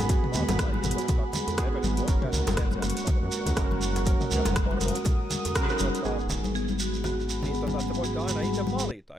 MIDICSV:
0, 0, Header, 1, 9, 480
1, 0, Start_track
1, 0, Key_signature, 5, "minor"
1, 0, Tempo, 495868
1, 95, Time_signature, 4, 2, 24, 8
1, 8627, End_track
2, 0, Start_track
2, 0, Title_t, "Analog synth pad"
2, 0, Program_c, 0, 89
2, 0, Note_on_c, 0, 68, 82
2, 0, Note_on_c, 0, 78, 73
2, 0, Note_on_c, 0, 83, 89
2, 1975, Note_off_c, 0, 78, 0
2, 1977, Note_off_c, 0, 68, 0
2, 1978, Note_off_c, 0, 83, 0
2, 2017, Note_on_c, 0, 78, 76
2, 2017, Note_on_c, 0, 85, 93
2, 2018, Note_on_c, 0, 70, 83
2, 3917, Note_off_c, 0, 85, 0
2, 3934, Note_on_c, 0, 87, 94
2, 5818, Note_off_c, 0, 70, 0
2, 5818, Note_off_c, 0, 78, 0
2, 5836, Note_off_c, 0, 87, 0
2, 5854, Note_on_c, 0, 68, 79
2, 5856, Note_on_c, 0, 78, 72
2, 5857, Note_on_c, 0, 83, 88
2, 8627, Note_off_c, 0, 68, 0
2, 8627, Note_off_c, 0, 78, 0
2, 8627, Note_off_c, 0, 83, 0
2, 8627, End_track
3, 0, Start_track
3, 0, Title_t, "Marimba"
3, 0, Program_c, 1, 12
3, 6343, Note_on_c, 1, 68, 108
3, 6563, Note_off_c, 1, 68, 0
3, 6582, Note_on_c, 1, 66, 90
3, 6802, Note_off_c, 1, 66, 0
3, 6821, Note_on_c, 1, 66, 95
3, 7781, Note_on_c, 1, 68, 91
3, 7807, Note_off_c, 1, 66, 0
3, 8627, Note_off_c, 1, 68, 0
3, 8627, End_track
4, 0, Start_track
4, 0, Title_t, "Synth keys"
4, 0, Program_c, 2, 88
4, 91, Note_on_c, 2, 59, 76
4, 91, Note_on_c, 2, 68, 81
4, 92, Note_on_c, 2, 66, 70
4, 1509, Note_off_c, 2, 59, 0
4, 1509, Note_off_c, 2, 68, 0
4, 1510, Note_off_c, 2, 66, 0
4, 1530, Note_on_c, 2, 68, 95
4, 1531, Note_on_c, 2, 59, 85
4, 1531, Note_on_c, 2, 66, 80
4, 1989, Note_off_c, 2, 59, 0
4, 1989, Note_off_c, 2, 66, 0
4, 1989, Note_off_c, 2, 68, 0
4, 2012, Note_on_c, 2, 66, 70
4, 2012, Note_on_c, 2, 70, 85
4, 2013, Note_on_c, 2, 61, 79
4, 3430, Note_off_c, 2, 61, 0
4, 3430, Note_off_c, 2, 66, 0
4, 3430, Note_off_c, 2, 70, 0
4, 3452, Note_on_c, 2, 61, 85
4, 3452, Note_on_c, 2, 66, 77
4, 3452, Note_on_c, 2, 70, 90
4, 3909, Note_off_c, 2, 61, 0
4, 3910, Note_off_c, 2, 66, 0
4, 3910, Note_off_c, 2, 70, 0
4, 3933, Note_on_c, 2, 61, 77
4, 3934, Note_on_c, 2, 70, 84
4, 3935, Note_on_c, 2, 66, 70
4, 5350, Note_off_c, 2, 61, 0
4, 5351, Note_off_c, 2, 66, 0
4, 5351, Note_off_c, 2, 70, 0
4, 5375, Note_on_c, 2, 66, 79
4, 5376, Note_on_c, 2, 61, 84
4, 5377, Note_on_c, 2, 70, 94
4, 5831, Note_off_c, 2, 61, 0
4, 5831, Note_off_c, 2, 66, 0
4, 5832, Note_off_c, 2, 70, 0
4, 5858, Note_on_c, 2, 59, 74
4, 5858, Note_on_c, 2, 66, 64
4, 5859, Note_on_c, 2, 68, 80
4, 8627, Note_off_c, 2, 59, 0
4, 8627, Note_off_c, 2, 66, 0
4, 8627, Note_off_c, 2, 68, 0
4, 8627, End_track
5, 0, Start_track
5, 0, Title_t, "Kalimba"
5, 0, Program_c, 3, 108
5, 89, Note_on_c, 3, 66, 83
5, 168, Note_off_c, 3, 66, 0
5, 324, Note_on_c, 3, 56, 99
5, 405, Note_off_c, 3, 56, 0
5, 568, Note_on_c, 3, 56, 82
5, 696, Note_off_c, 3, 56, 0
5, 707, Note_on_c, 3, 56, 77
5, 765, Note_off_c, 3, 56, 0
5, 951, Note_on_c, 3, 66, 101
5, 1040, Note_off_c, 3, 66, 0
5, 1052, Note_on_c, 3, 66, 81
5, 1129, Note_off_c, 3, 66, 0
5, 1293, Note_on_c, 3, 56, 77
5, 1427, Note_off_c, 3, 56, 0
5, 1530, Note_on_c, 3, 68, 81
5, 1659, Note_off_c, 3, 68, 0
5, 1671, Note_on_c, 3, 63, 73
5, 1727, Note_off_c, 3, 63, 0
5, 1911, Note_on_c, 3, 66, 100
5, 2008, Note_off_c, 3, 66, 0
5, 2013, Note_on_c, 3, 56, 88
5, 2090, Note_off_c, 3, 56, 0
5, 2253, Note_on_c, 3, 56, 79
5, 2380, Note_off_c, 3, 56, 0
5, 2494, Note_on_c, 3, 58, 82
5, 2621, Note_off_c, 3, 58, 0
5, 2634, Note_on_c, 3, 56, 79
5, 2688, Note_off_c, 3, 56, 0
5, 2872, Note_on_c, 3, 56, 78
5, 2928, Note_off_c, 3, 56, 0
5, 2969, Note_on_c, 3, 66, 82
5, 3048, Note_off_c, 3, 66, 0
5, 3209, Note_on_c, 3, 56, 76
5, 3345, Note_off_c, 3, 56, 0
5, 3449, Note_on_c, 3, 58, 83
5, 3579, Note_off_c, 3, 58, 0
5, 3593, Note_on_c, 3, 61, 75
5, 3689, Note_off_c, 3, 61, 0
5, 3834, Note_on_c, 3, 54, 78
5, 3889, Note_off_c, 3, 54, 0
5, 3936, Note_on_c, 3, 66, 85
5, 4011, Note_off_c, 3, 66, 0
5, 4172, Note_on_c, 3, 56, 104
5, 4249, Note_off_c, 3, 56, 0
5, 4416, Note_on_c, 3, 56, 84
5, 4542, Note_off_c, 3, 56, 0
5, 4556, Note_on_c, 3, 56, 78
5, 4609, Note_off_c, 3, 56, 0
5, 4793, Note_on_c, 3, 66, 98
5, 4880, Note_off_c, 3, 66, 0
5, 4892, Note_on_c, 3, 66, 83
5, 4969, Note_off_c, 3, 66, 0
5, 5128, Note_on_c, 3, 68, 78
5, 5265, Note_off_c, 3, 68, 0
5, 5372, Note_on_c, 3, 54, 79
5, 5500, Note_off_c, 3, 54, 0
5, 5515, Note_on_c, 3, 63, 101
5, 5569, Note_off_c, 3, 63, 0
5, 5755, Note_on_c, 3, 63, 75
5, 5845, Note_off_c, 3, 63, 0
5, 5853, Note_on_c, 3, 56, 77
5, 5930, Note_off_c, 3, 56, 0
5, 6095, Note_on_c, 3, 56, 70
5, 6221, Note_off_c, 3, 56, 0
5, 6332, Note_on_c, 3, 59, 79
5, 6460, Note_off_c, 3, 59, 0
5, 6473, Note_on_c, 3, 56, 73
5, 6528, Note_off_c, 3, 56, 0
5, 6711, Note_on_c, 3, 56, 72
5, 6767, Note_off_c, 3, 56, 0
5, 6813, Note_on_c, 3, 66, 81
5, 6890, Note_off_c, 3, 66, 0
5, 7049, Note_on_c, 3, 56, 72
5, 7186, Note_off_c, 3, 56, 0
5, 7289, Note_on_c, 3, 59, 76
5, 7418, Note_off_c, 3, 59, 0
5, 7429, Note_on_c, 3, 61, 69
5, 7527, Note_off_c, 3, 61, 0
5, 7669, Note_on_c, 3, 54, 72
5, 7726, Note_off_c, 3, 54, 0
5, 7770, Note_on_c, 3, 66, 82
5, 7848, Note_off_c, 3, 66, 0
5, 8009, Note_on_c, 3, 56, 94
5, 8088, Note_off_c, 3, 56, 0
5, 8248, Note_on_c, 3, 56, 80
5, 8378, Note_off_c, 3, 56, 0
5, 8392, Note_on_c, 3, 56, 71
5, 8448, Note_off_c, 3, 56, 0
5, 8627, End_track
6, 0, Start_track
6, 0, Title_t, "Analog synth bass"
6, 0, Program_c, 4, 38
6, 0, Note_on_c, 4, 32, 100
6, 158, Note_off_c, 4, 32, 0
6, 332, Note_on_c, 4, 39, 103
6, 425, Note_off_c, 4, 39, 0
6, 470, Note_on_c, 4, 32, 93
6, 758, Note_off_c, 4, 32, 0
6, 811, Note_on_c, 4, 32, 80
6, 905, Note_off_c, 4, 32, 0
6, 1774, Note_on_c, 4, 32, 98
6, 1946, Note_off_c, 4, 32, 0
6, 2016, Note_on_c, 4, 30, 101
6, 2107, Note_off_c, 4, 30, 0
6, 2253, Note_on_c, 4, 37, 103
6, 2346, Note_off_c, 4, 37, 0
6, 2396, Note_on_c, 4, 30, 92
6, 2680, Note_off_c, 4, 30, 0
6, 2735, Note_on_c, 4, 30, 78
6, 2827, Note_off_c, 4, 30, 0
6, 3115, Note_on_c, 4, 42, 100
6, 3181, Note_off_c, 4, 42, 0
6, 3355, Note_on_c, 4, 37, 96
6, 3421, Note_off_c, 4, 37, 0
6, 3457, Note_on_c, 4, 30, 99
6, 3999, Note_off_c, 4, 30, 0
6, 4175, Note_on_c, 4, 37, 101
6, 4267, Note_off_c, 4, 37, 0
6, 4316, Note_on_c, 4, 30, 93
6, 4601, Note_off_c, 4, 30, 0
6, 4656, Note_on_c, 4, 30, 81
6, 4747, Note_off_c, 4, 30, 0
6, 5617, Note_on_c, 4, 30, 98
6, 5708, Note_off_c, 4, 30, 0
6, 5855, Note_on_c, 4, 32, 92
6, 8627, Note_off_c, 4, 32, 0
6, 8627, End_track
7, 0, Start_track
7, 0, Title_t, "Djembe"
7, 91, Note_on_c, 9, 63, 61
7, 188, Note_off_c, 9, 63, 0
7, 470, Note_on_c, 9, 62, 98
7, 567, Note_off_c, 9, 62, 0
7, 816, Note_on_c, 9, 63, 60
7, 913, Note_off_c, 9, 63, 0
7, 1055, Note_on_c, 9, 62, 82
7, 1152, Note_off_c, 9, 62, 0
7, 1429, Note_on_c, 9, 63, 76
7, 1526, Note_off_c, 9, 63, 0
7, 2395, Note_on_c, 9, 62, 106
7, 2492, Note_off_c, 9, 62, 0
7, 3352, Note_on_c, 9, 63, 69
7, 3449, Note_off_c, 9, 63, 0
7, 3834, Note_on_c, 9, 62, 74
7, 3931, Note_off_c, 9, 62, 0
7, 3932, Note_on_c, 9, 63, 52
7, 4028, Note_off_c, 9, 63, 0
7, 4312, Note_on_c, 9, 62, 103
7, 4409, Note_off_c, 9, 62, 0
7, 4654, Note_on_c, 9, 63, 62
7, 4751, Note_off_c, 9, 63, 0
7, 4887, Note_on_c, 9, 62, 80
7, 4984, Note_off_c, 9, 62, 0
7, 5279, Note_on_c, 9, 63, 77
7, 5376, Note_off_c, 9, 63, 0
7, 8627, End_track
8, 0, Start_track
8, 0, Title_t, "Shekere"
8, 91, Note_on_c, 9, 82, 48
8, 188, Note_off_c, 9, 82, 0
8, 327, Note_on_c, 9, 82, 90
8, 423, Note_off_c, 9, 82, 0
8, 477, Note_on_c, 9, 82, 39
8, 573, Note_off_c, 9, 82, 0
8, 573, Note_on_c, 9, 82, 55
8, 669, Note_off_c, 9, 82, 0
8, 810, Note_on_c, 9, 82, 83
8, 906, Note_off_c, 9, 82, 0
8, 962, Note_on_c, 9, 82, 38
8, 1046, Note_off_c, 9, 82, 0
8, 1046, Note_on_c, 9, 82, 50
8, 1143, Note_off_c, 9, 82, 0
8, 1301, Note_on_c, 9, 82, 86
8, 1398, Note_off_c, 9, 82, 0
8, 1437, Note_on_c, 9, 82, 36
8, 1529, Note_off_c, 9, 82, 0
8, 1529, Note_on_c, 9, 82, 50
8, 1626, Note_off_c, 9, 82, 0
8, 1775, Note_on_c, 9, 82, 84
8, 1872, Note_off_c, 9, 82, 0
8, 1916, Note_on_c, 9, 82, 36
8, 2013, Note_off_c, 9, 82, 0
8, 2016, Note_on_c, 9, 82, 53
8, 2112, Note_off_c, 9, 82, 0
8, 2256, Note_on_c, 9, 82, 83
8, 2353, Note_off_c, 9, 82, 0
8, 2393, Note_on_c, 9, 82, 39
8, 2490, Note_off_c, 9, 82, 0
8, 2499, Note_on_c, 9, 82, 50
8, 2595, Note_off_c, 9, 82, 0
8, 2739, Note_on_c, 9, 82, 80
8, 2836, Note_off_c, 9, 82, 0
8, 2876, Note_on_c, 9, 82, 39
8, 2961, Note_off_c, 9, 82, 0
8, 2961, Note_on_c, 9, 82, 46
8, 3058, Note_off_c, 9, 82, 0
8, 3209, Note_on_c, 9, 82, 76
8, 3306, Note_off_c, 9, 82, 0
8, 3356, Note_on_c, 9, 82, 34
8, 3452, Note_off_c, 9, 82, 0
8, 3452, Note_on_c, 9, 82, 46
8, 3549, Note_off_c, 9, 82, 0
8, 3694, Note_on_c, 9, 82, 86
8, 3790, Note_off_c, 9, 82, 0
8, 3833, Note_on_c, 9, 82, 36
8, 3927, Note_off_c, 9, 82, 0
8, 3927, Note_on_c, 9, 82, 52
8, 4024, Note_off_c, 9, 82, 0
8, 4070, Note_on_c, 9, 82, 37
8, 4167, Note_off_c, 9, 82, 0
8, 4173, Note_on_c, 9, 82, 86
8, 4270, Note_off_c, 9, 82, 0
8, 4312, Note_on_c, 9, 82, 36
8, 4409, Note_off_c, 9, 82, 0
8, 4415, Note_on_c, 9, 82, 54
8, 4512, Note_off_c, 9, 82, 0
8, 4655, Note_on_c, 9, 82, 87
8, 4752, Note_off_c, 9, 82, 0
8, 4788, Note_on_c, 9, 82, 39
8, 4885, Note_off_c, 9, 82, 0
8, 4888, Note_on_c, 9, 82, 56
8, 4985, Note_off_c, 9, 82, 0
8, 5138, Note_on_c, 9, 82, 81
8, 5234, Note_off_c, 9, 82, 0
8, 5273, Note_on_c, 9, 82, 36
8, 5369, Note_off_c, 9, 82, 0
8, 5374, Note_on_c, 9, 82, 52
8, 5471, Note_off_c, 9, 82, 0
8, 5506, Note_on_c, 9, 82, 36
8, 5600, Note_off_c, 9, 82, 0
8, 5600, Note_on_c, 9, 82, 89
8, 5697, Note_off_c, 9, 82, 0
8, 5760, Note_on_c, 9, 82, 38
8, 5850, Note_off_c, 9, 82, 0
8, 5850, Note_on_c, 9, 82, 49
8, 5947, Note_off_c, 9, 82, 0
8, 5992, Note_on_c, 9, 82, 23
8, 6089, Note_off_c, 9, 82, 0
8, 6098, Note_on_c, 9, 82, 91
8, 6195, Note_off_c, 9, 82, 0
8, 6235, Note_on_c, 9, 82, 40
8, 6332, Note_off_c, 9, 82, 0
8, 6340, Note_on_c, 9, 82, 53
8, 6437, Note_off_c, 9, 82, 0
8, 6467, Note_on_c, 9, 82, 24
8, 6564, Note_off_c, 9, 82, 0
8, 6574, Note_on_c, 9, 82, 91
8, 6671, Note_off_c, 9, 82, 0
8, 6716, Note_on_c, 9, 82, 40
8, 6812, Note_off_c, 9, 82, 0
8, 6820, Note_on_c, 9, 82, 51
8, 6917, Note_off_c, 9, 82, 0
8, 6969, Note_on_c, 9, 82, 23
8, 7059, Note_off_c, 9, 82, 0
8, 7059, Note_on_c, 9, 82, 79
8, 7156, Note_off_c, 9, 82, 0
8, 7200, Note_on_c, 9, 82, 34
8, 7297, Note_off_c, 9, 82, 0
8, 7297, Note_on_c, 9, 82, 48
8, 7394, Note_off_c, 9, 82, 0
8, 7444, Note_on_c, 9, 82, 25
8, 7541, Note_off_c, 9, 82, 0
8, 7544, Note_on_c, 9, 82, 82
8, 7641, Note_off_c, 9, 82, 0
8, 7683, Note_on_c, 9, 82, 41
8, 7780, Note_off_c, 9, 82, 0
8, 7782, Note_on_c, 9, 82, 55
8, 7879, Note_off_c, 9, 82, 0
8, 7930, Note_on_c, 9, 82, 25
8, 8017, Note_off_c, 9, 82, 0
8, 8017, Note_on_c, 9, 82, 87
8, 8114, Note_off_c, 9, 82, 0
8, 8167, Note_on_c, 9, 82, 38
8, 8263, Note_off_c, 9, 82, 0
8, 8263, Note_on_c, 9, 82, 56
8, 8360, Note_off_c, 9, 82, 0
8, 8402, Note_on_c, 9, 82, 27
8, 8499, Note_off_c, 9, 82, 0
8, 8506, Note_on_c, 9, 82, 83
8, 8603, Note_off_c, 9, 82, 0
8, 8627, End_track
9, 0, Start_track
9, 0, Title_t, "Drums"
9, 89, Note_on_c, 9, 42, 56
9, 95, Note_on_c, 9, 36, 116
9, 186, Note_off_c, 9, 42, 0
9, 192, Note_off_c, 9, 36, 0
9, 230, Note_on_c, 9, 47, 96
9, 327, Note_off_c, 9, 47, 0
9, 329, Note_on_c, 9, 64, 74
9, 425, Note_off_c, 9, 64, 0
9, 471, Note_on_c, 9, 42, 44
9, 477, Note_on_c, 9, 63, 107
9, 568, Note_off_c, 9, 42, 0
9, 571, Note_on_c, 9, 37, 103
9, 571, Note_on_c, 9, 42, 55
9, 574, Note_off_c, 9, 63, 0
9, 575, Note_on_c, 9, 36, 115
9, 668, Note_off_c, 9, 37, 0
9, 668, Note_off_c, 9, 42, 0
9, 672, Note_off_c, 9, 36, 0
9, 714, Note_on_c, 9, 63, 97
9, 810, Note_on_c, 9, 42, 42
9, 810, Note_on_c, 9, 47, 92
9, 811, Note_off_c, 9, 63, 0
9, 882, Note_off_c, 9, 42, 0
9, 882, Note_on_c, 9, 42, 55
9, 907, Note_off_c, 9, 47, 0
9, 952, Note_off_c, 9, 42, 0
9, 952, Note_on_c, 9, 42, 45
9, 1049, Note_off_c, 9, 42, 0
9, 1050, Note_on_c, 9, 42, 55
9, 1050, Note_on_c, 9, 47, 93
9, 1056, Note_on_c, 9, 36, 112
9, 1146, Note_off_c, 9, 42, 0
9, 1146, Note_off_c, 9, 47, 0
9, 1153, Note_off_c, 9, 36, 0
9, 1288, Note_on_c, 9, 64, 92
9, 1292, Note_on_c, 9, 42, 32
9, 1292, Note_on_c, 9, 63, 62
9, 1385, Note_off_c, 9, 64, 0
9, 1388, Note_off_c, 9, 42, 0
9, 1389, Note_off_c, 9, 63, 0
9, 1430, Note_on_c, 9, 42, 44
9, 1527, Note_off_c, 9, 42, 0
9, 1528, Note_on_c, 9, 37, 96
9, 1528, Note_on_c, 9, 42, 54
9, 1536, Note_on_c, 9, 36, 109
9, 1625, Note_off_c, 9, 37, 0
9, 1625, Note_off_c, 9, 42, 0
9, 1633, Note_off_c, 9, 36, 0
9, 1783, Note_on_c, 9, 63, 97
9, 1879, Note_off_c, 9, 63, 0
9, 1909, Note_on_c, 9, 42, 44
9, 2006, Note_off_c, 9, 42, 0
9, 2010, Note_on_c, 9, 42, 57
9, 2016, Note_on_c, 9, 36, 115
9, 2107, Note_off_c, 9, 42, 0
9, 2112, Note_off_c, 9, 36, 0
9, 2149, Note_on_c, 9, 47, 97
9, 2246, Note_off_c, 9, 47, 0
9, 2254, Note_on_c, 9, 64, 84
9, 2351, Note_off_c, 9, 64, 0
9, 2391, Note_on_c, 9, 42, 45
9, 2391, Note_on_c, 9, 63, 90
9, 2488, Note_off_c, 9, 42, 0
9, 2488, Note_off_c, 9, 63, 0
9, 2488, Note_on_c, 9, 37, 97
9, 2488, Note_on_c, 9, 42, 58
9, 2497, Note_on_c, 9, 36, 111
9, 2585, Note_off_c, 9, 37, 0
9, 2585, Note_off_c, 9, 42, 0
9, 2593, Note_off_c, 9, 36, 0
9, 2628, Note_on_c, 9, 63, 99
9, 2725, Note_off_c, 9, 63, 0
9, 2733, Note_on_c, 9, 37, 59
9, 2733, Note_on_c, 9, 42, 44
9, 2803, Note_off_c, 9, 42, 0
9, 2803, Note_on_c, 9, 42, 58
9, 2830, Note_off_c, 9, 37, 0
9, 2873, Note_off_c, 9, 42, 0
9, 2873, Note_on_c, 9, 42, 46
9, 2970, Note_off_c, 9, 42, 0
9, 2973, Note_on_c, 9, 42, 55
9, 2976, Note_on_c, 9, 64, 98
9, 2977, Note_on_c, 9, 36, 116
9, 3069, Note_off_c, 9, 42, 0
9, 3072, Note_off_c, 9, 64, 0
9, 3073, Note_off_c, 9, 36, 0
9, 3215, Note_on_c, 9, 42, 33
9, 3312, Note_off_c, 9, 42, 0
9, 3351, Note_on_c, 9, 64, 87
9, 3355, Note_on_c, 9, 42, 48
9, 3447, Note_off_c, 9, 64, 0
9, 3452, Note_off_c, 9, 42, 0
9, 3454, Note_on_c, 9, 37, 95
9, 3454, Note_on_c, 9, 42, 58
9, 3458, Note_on_c, 9, 36, 110
9, 3551, Note_off_c, 9, 37, 0
9, 3551, Note_off_c, 9, 42, 0
9, 3554, Note_off_c, 9, 36, 0
9, 3593, Note_on_c, 9, 64, 82
9, 3600, Note_on_c, 9, 63, 98
9, 3689, Note_off_c, 9, 64, 0
9, 3697, Note_off_c, 9, 63, 0
9, 3834, Note_on_c, 9, 42, 45
9, 3931, Note_off_c, 9, 42, 0
9, 3936, Note_on_c, 9, 42, 58
9, 3938, Note_on_c, 9, 36, 114
9, 4033, Note_off_c, 9, 42, 0
9, 4035, Note_off_c, 9, 36, 0
9, 4074, Note_on_c, 9, 47, 94
9, 4171, Note_off_c, 9, 47, 0
9, 4177, Note_on_c, 9, 64, 85
9, 4274, Note_off_c, 9, 64, 0
9, 4311, Note_on_c, 9, 63, 109
9, 4314, Note_on_c, 9, 42, 48
9, 4407, Note_off_c, 9, 63, 0
9, 4411, Note_off_c, 9, 42, 0
9, 4413, Note_on_c, 9, 37, 104
9, 4413, Note_on_c, 9, 42, 60
9, 4418, Note_on_c, 9, 36, 112
9, 4510, Note_off_c, 9, 37, 0
9, 4510, Note_off_c, 9, 42, 0
9, 4515, Note_off_c, 9, 36, 0
9, 4557, Note_on_c, 9, 63, 106
9, 4654, Note_off_c, 9, 63, 0
9, 4656, Note_on_c, 9, 42, 44
9, 4656, Note_on_c, 9, 47, 83
9, 4726, Note_off_c, 9, 42, 0
9, 4726, Note_on_c, 9, 42, 57
9, 4753, Note_off_c, 9, 47, 0
9, 4796, Note_off_c, 9, 42, 0
9, 4796, Note_on_c, 9, 42, 46
9, 4893, Note_off_c, 9, 42, 0
9, 4895, Note_on_c, 9, 42, 58
9, 4895, Note_on_c, 9, 47, 92
9, 4899, Note_on_c, 9, 36, 112
9, 4992, Note_off_c, 9, 42, 0
9, 4992, Note_off_c, 9, 47, 0
9, 4995, Note_off_c, 9, 36, 0
9, 5132, Note_on_c, 9, 63, 67
9, 5136, Note_on_c, 9, 42, 34
9, 5137, Note_on_c, 9, 64, 91
9, 5228, Note_off_c, 9, 63, 0
9, 5233, Note_off_c, 9, 42, 0
9, 5234, Note_off_c, 9, 64, 0
9, 5276, Note_on_c, 9, 42, 48
9, 5373, Note_off_c, 9, 42, 0
9, 5377, Note_on_c, 9, 37, 102
9, 5377, Note_on_c, 9, 42, 58
9, 5378, Note_on_c, 9, 36, 112
9, 5474, Note_off_c, 9, 37, 0
9, 5474, Note_off_c, 9, 42, 0
9, 5475, Note_off_c, 9, 36, 0
9, 5616, Note_on_c, 9, 42, 34
9, 5616, Note_on_c, 9, 63, 97
9, 5713, Note_off_c, 9, 42, 0
9, 5713, Note_off_c, 9, 63, 0
9, 5756, Note_on_c, 9, 42, 44
9, 5853, Note_off_c, 9, 42, 0
9, 6096, Note_on_c, 9, 64, 95
9, 6192, Note_off_c, 9, 64, 0
9, 6237, Note_on_c, 9, 63, 98
9, 6334, Note_off_c, 9, 63, 0
9, 6479, Note_on_c, 9, 63, 92
9, 6576, Note_off_c, 9, 63, 0
9, 6815, Note_on_c, 9, 64, 98
9, 6912, Note_off_c, 9, 64, 0
9, 7188, Note_on_c, 9, 64, 90
9, 7285, Note_off_c, 9, 64, 0
9, 7423, Note_on_c, 9, 63, 99
9, 7431, Note_on_c, 9, 64, 89
9, 7520, Note_off_c, 9, 63, 0
9, 7528, Note_off_c, 9, 64, 0
9, 8013, Note_on_c, 9, 64, 81
9, 8110, Note_off_c, 9, 64, 0
9, 8156, Note_on_c, 9, 63, 107
9, 8253, Note_off_c, 9, 63, 0
9, 8390, Note_on_c, 9, 63, 109
9, 8487, Note_off_c, 9, 63, 0
9, 8627, End_track
0, 0, End_of_file